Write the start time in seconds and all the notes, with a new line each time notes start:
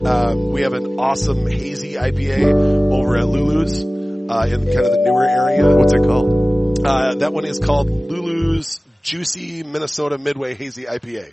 Already playing: A1 G3 D4 F#4 A4 B4 A5
1.22 A1
2.01 F#1
2.37 G3 D4 F#4
2.42 G1 A4 D5
3.07 A1
4.41 F#1
4.66 B4
4.81 D5
5.06 F#5
5.46 D5
5.56 G3 D4 F#4
5.62 G1 A4 B4
6.27 A1
7.61 A1
8.42 F#1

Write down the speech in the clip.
Um, we have an awesome hazy IPA over at Lulu's. Uh, in kind of the newer area. What's it called? Uh, that one is called Lulu's Juicy Minnesota Midway Hazy IPA.